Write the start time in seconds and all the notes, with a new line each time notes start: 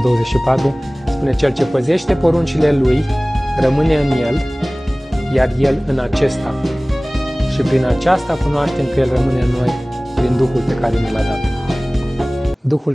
Already playing: A#1 A#2 C#3 F3 A#3 C#4 F4 A#4 F5 A#5
0.07 closed hi-hat
0.19 snare, closed hi-hat
0.32 kick, closed hi-hat
0.45 closed hi-hat
0.56 C#4 A#4 G5, snare
0.70 closed hi-hat
0.82 C#2, closed hi-hat
0.95 closed hi-hat
1.06 C#4 A#4 F5, kick, closed hi-hat
1.20 closed hi-hat
1.33 A#1, kick, closed hi-hat
1.46 closed hi-hat
1.57 C#4 A#4 F5, snare
1.71 closed hi-hat
1.83 open hi-hat
1.97 closed hi-hat
2.08 F1 G#3 C4 G#4 F5, kick, closed hi-hat
2.21 snare, closed hi-hat
2.34 closed hi-hat
2.47 closed hi-hat
2.59 C4 G#4 F5, snare
2.72 closed hi-hat
2.85 G#1 F5, kick, closed hi-hat
2.97 G5, closed hi-hat
3.09 C4 G#4 D#5 G#5, kick, closed hi-hat
3.22 closed hi-hat
3.35 F1, kick, closed hi-hat
3.48 closed hi-hat
3.60 C4 G#4 F5, snare
3.73 closed hi-hat
3.86 F5, kick, open hi-hat
3.99 closed hi-hat
4.10 C#2 C#3 C#4 G#4 F5, closed hi-hat
4.24 closed hi-hat
4.36 kick, closed hi-hat
4.49 closed hi-hat
4.61 C#4 G#4 D#5 F5, snare
4.75 closed hi-hat
4.87 F2, kick, closed hi-hat
5.00 closed hi-hat
5.11 F1 F3 G#3 C4 G4 F5, kick, closed hi-hat
5.25 closed hi-hat
5.38 F1, kick, closed hi-hat
5.50 closed hi-hat
5.62 G#3 G4 F5, snare
5.87 open hi-hat
6.01 closed hi-hat
6.13 C2 C3 D#3 G3 C4 D#4 G4 D#5, kick, crash
6.26 snare
6.38 hi-hat pedal, open hi-hat
6.51 open hi-hat
6.63 C4 D#4 G4 D#5, snare, hi-hat pedal, open hi-hat
6.77 hi-hat pedal, open hi-hat
6.89 D#2 C#5, kick, hi-hat pedal, open hi-hat
7.02 D#5, hi-hat pedal, open hi-hat
7.14 C4 D#4 G4 D#5, kick, hi-hat pedal, open hi-hat
7.27 hi-hat pedal
7.39 C2, kick, hi-hat pedal, open hi-hat
7.52 open hi-hat
7.65 C4 D#4 G4 C5 D#5, snare, hi-hat pedal, open hi-hat
7.77 hi-hat pedal, open hi-hat
7.90 A#1 A#2 C#3 F3 A#3 C#4 F4 A#4 F5, kick, hi-hat pedal, open hi-hat
8.03 hi-hat pedal, open hi-hat
8.16 A#4, hi-hat pedal, open hi-hat
8.28 snare, hi-hat pedal, open hi-hat
8.40 kick, hi-hat pedal, open hi-hat
8.53 hi-hat pedal, open hi-hat
8.65 C#4 F4 A#4 C5 F5, snare, hi-hat pedal, open hi-hat
8.78 hi-hat pedal, open hi-hat
8.91 C#2, hi-hat pedal, open hi-hat
9.03 hi-hat pedal, open hi-hat
9.16 C#4 F4 A#4 C#5 F5, kick, hi-hat pedal, open hi-hat
9.29 hi-hat pedal, open hi-hat
9.41 A#1, kick, hi-hat pedal, open hi-hat
9.54 hi-hat pedal, open hi-hat
9.66 C#4 F4 A#4 G#5, snare, hi-hat pedal, open hi-hat
9.79 hi-hat pedal, open hi-hat
9.91 hi-hat pedal, open hi-hat
10.04 hi-hat pedal, open hi-hat
10.17 F1 C3 F3 G#3 C4 F4 G#4 F5, kick, hi-hat pedal, open hi-hat
10.30 hi-hat pedal, open hi-hat
10.42 hi-hat pedal, open hi-hat
10.55 hi-hat pedal, open hi-hat
10.67 C4 F4 G#4 A#4, snare, hi-hat pedal, open hi-hat
10.80 hi-hat pedal, open hi-hat
10.93 G#1 F5, kick, hi-hat pedal, open hi-hat
11.05 G5, hi-hat pedal, open hi-hat
11.18 C4 F4 G#4 F5, kick, hi-hat pedal, open hi-hat
11.31 hi-hat pedal
11.44 F1, kick, hi-hat pedal, open hi-hat
11.56 open hi-hat
11.68 C4 F4 G#4 D#5 F5, snare, hi-hat pedal, open hi-hat
11.82 hi-hat pedal
11.94 kick, hi-hat pedal, open hi-hat
12.08 open hi-hat
12.19 C#2 C#3 G#3 C#4 F4 G#4 C#5 F5, hi-hat pedal, open hi-hat
12.32 hi-hat pedal
12.44 kick, hi-hat pedal, open hi-hat